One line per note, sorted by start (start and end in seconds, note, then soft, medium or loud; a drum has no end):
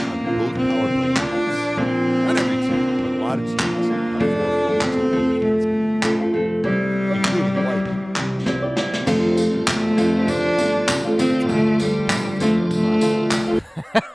0.00 0.20 A1 medium
0.00 0.56 A#3 medium
0.00 0.25 C4 soft
0.00 0.24 D4 soft
0.00 0.25 F4 soft
0.24 0.75 A#1 medium
0.24 1.14 A#3 medium
0.24 1.17 C4 medium
0.24 1.15 D4 medium
0.24 1.18 F4 medium
0.56 1.19 C4 medium
0.56 kick loud
0.86 1.11 C2 medium
1.16 1.41 D2 medium
1.16 1.33 A#3 medium
1.16 1.33 C4 medium
1.16 1.33 D4 medium
1.16 1.79 D4 medium
1.16 1.31 F4 medium
1.16 kick loud
1.16 clap medium
1.32 1.47 C4 soft
1.32 1.46 D4 soft
1.32 1.46 F4 soft
1.46 1.72 A#1 medium
1.46 1.77 A#3 medium
1.46 1.77 C4 medium
1.46 1.77 D4 medium
1.46 1.78 F4 medium
1.77 2.27 A#1 medium
1.77 2.24 A#2 medium
1.77 2.25 A#3 medium
1.77 3.32 C4 medium
1.77 2.25 C4 medium
1.77 2.25 D4 medium
1.77 2.23 F4 medium
1.77 kick medium
2.24 2.69 C4 soft
2.24 2.68 D4 soft
2.24 2.68 F4 soft
2.38 2.63 A#2 medium
2.38 kick loud
2.38 clap loud
2.69 3.07 C2 medium
2.69 3.58 A#3 medium
2.69 3.61 C4 medium
2.69 3.59 D4 medium
2.69 3.61 F4 medium
2.99 kick loud
3.30 3.54 A#1 medium
3.30 4.22 A#3 medium
3.59 3.91 A#1 medium
3.59 3.76 A#3 medium
3.59 3.76 C4 medium
3.59 3.77 D4 medium
3.59 3.75 F4 medium
3.59 kick loud
3.59 clap medium
3.76 3.90 C4 soft
3.76 3.89 D4 soft
3.76 3.90 F4 medium
3.90 4.15 G1 medium
3.90 4.20 A#3 medium
3.90 4.19 C4 medium
3.90 4.20 D4 medium
3.90 4.20 F4 medium
4.20 4.59 F1 medium
4.20 4.67 F2 medium
4.20 4.67 F3 medium
4.20 4.68 A3 medium
4.20 4.67 C4 medium
4.20 4.84 D4 medium
4.20 4.66 F4 medium
4.20 4.66 A4 medium
4.20 kick loud
4.67 4.79 G1 medium
4.67 5.10 A3 soft
4.67 5.11 C4 soft
4.67 5.12 F4 soft
4.67 5.11 A4 soft
4.81 5.06 E1 medium
4.81 5.42 C4 medium
4.81 kick loud
4.81 clap loud
5.11 5.73 F1 medium
5.11 6.01 A3 medium
5.11 6.03 C4 medium
5.11 6.03 F4 medium
5.11 6.04 A4 medium
5.42 6.30 A3 medium
5.42 kick medium
5.73 5.98 G1 medium
6.02 6.28 A1 medium
6.02 6.19 A3 medium
6.02 6.20 C4 medium
6.02 6.19 F4 medium
6.02 6.18 A4 medium
6.02 kick loud
6.02 clap medium
6.19 6.32 A3 soft
6.19 6.33 C4 medium
6.19 6.33 F4 medium
6.19 6.33 A4 medium
6.33 6.58 F1 medium
6.33 6.63 A3 medium
6.33 6.62 C4 medium
6.33 6.64 F4 medium
6.33 6.65 A4 medium
6.64 7.14 C2 medium
6.64 8.42 G3 loud
6.64 7.11 C4 medium
6.64 7.11 E4 medium
6.64 7.11 G4 medium
6.64 7.09 D5 medium
6.64 kick loud
7.10 7.54 E4 soft
7.10 7.55 G4 soft
7.10 7.55 D5 soft
7.25 7.50 C3 loud
7.25 kick loud
7.25 clap medium
7.54 7.94 D2 medium
7.54 8.45 C4 medium
7.54 8.45 E4 medium
7.54 8.46 G4 medium
7.54 8.48 D5 medium
7.85 kick medium
8.16 8.41 C2 medium
8.16 clap medium
8.45 8.71 C2 medium
8.45 8.62 C4 medium
8.45 8.63 E4 medium
8.45 8.62 G4 medium
8.45 8.61 D5 medium
8.45 kick loud
8.45 snare medium
8.62 8.75 E4 soft
8.62 8.76 G4 soft
8.62 8.76 D5 medium
8.76 9.02 G1 medium
8.76 9.06 C4 medium
8.76 9.07 E4 medium
8.76 9.07 G4 medium
8.76 9.07 D5 medium
8.76 snare medium
8.94 snare medium
9.06 9.46 F1 loud
9.06 9.37 F2 medium
9.06 9.37 D3 medium
9.06 9.35 F3 medium
9.06 9.36 A3 medium
9.06 9.37 C4 medium
9.06 11.17 F4 medium
9.06 9.38 F4 medium
9.06 13.59 D5 medium
9.06 13.59 A5 medium
9.06 13.59 C6 medium
9.06 kick loud
9.06 crash medium
9.06 tambourine soft
9.36 9.97 F3 medium
9.36 9.97 A3 medium
9.36 9.98 C4 medium
9.36 9.98 F4 medium
9.36 tambourine medium
9.36 tambourine soft
9.54 9.65 G1 medium
9.67 9.93 E1 medium
9.67 10.30 A3 medium
9.67 kick loud
9.67 clap loud
9.67 tambourine medium
9.97 10.47 F1 medium
9.97 10.58 F2 medium
9.97 10.63 D3 medium
9.97 10.58 F3 medium
9.97 10.58 A3 medium
9.97 10.59 C4 medium
9.97 10.60 F4 medium
9.97 tambourine medium
9.97 tambourine soft
10.28 10.89 D4 loud
10.28 kick loud
10.28 tambourine soft
10.58 10.83 G1 loud
10.58 11.05 F3 medium
10.58 11.05 A3 medium
10.58 11.05 C4 medium
10.58 11.03 F4 medium
10.58 tambourine medium
10.89 11.14 A1 medium
10.89 kick loud
10.89 clap loud
10.89 tambourine medium
11.05 11.18 F3 soft
11.05 11.18 A3 soft
11.05 11.18 C4 soft
11.05 11.19 F4 medium
11.18 11.44 D2 medium
11.18 11.79 D3 medium
11.18 11.78 F3 medium
11.18 11.79 A3 medium
11.18 11.47 C4 medium
11.18 11.80 C4 medium
11.18 13.59 F4 medium
11.18 11.80 F4 medium
11.18 tambourine medium
11.18 tambourine soft
11.49 11.99 D2 loud
11.49 11.82 A3 loud
11.49 kick loud
11.49 tambourine soft
11.79 12.39 F3 medium
11.79 12.41 G3 medium
11.79 12.39 A3 medium
11.79 12.40 C4 medium
11.79 12.40 F4 medium
11.79 tambourine soft
11.79 tambourine medium
12.10 12.42 D3 loud
12.10 kick loud
12.10 clap loud
12.10 tambourine medium
12.40 12.79 F2 medium
12.40 13.01 D3 medium
12.40 12.99 F3 medium
12.40 13.00 A3 medium
12.40 12.55 A3 medium
12.40 13.02 C4 medium
12.40 13.02 F4 medium
12.40 tambourine medium
12.40 tambourine soft
12.71 13.59 A3 medium
12.71 kick loud
12.71 tambourine soft
13.01 13.26 D2 loud
13.01 13.48 F3 medium
13.01 13.48 A3 medium
13.01 13.48 C4 medium
13.01 13.46 F4 medium
13.01 tambourine medium
13.31 13.56 D2 medium
13.31 kick loud
13.31 clap loud
13.31 tambourine medium
13.48 13.59 A3 medium
13.48 13.59 C4 medium
13.48 13.59 F4 medium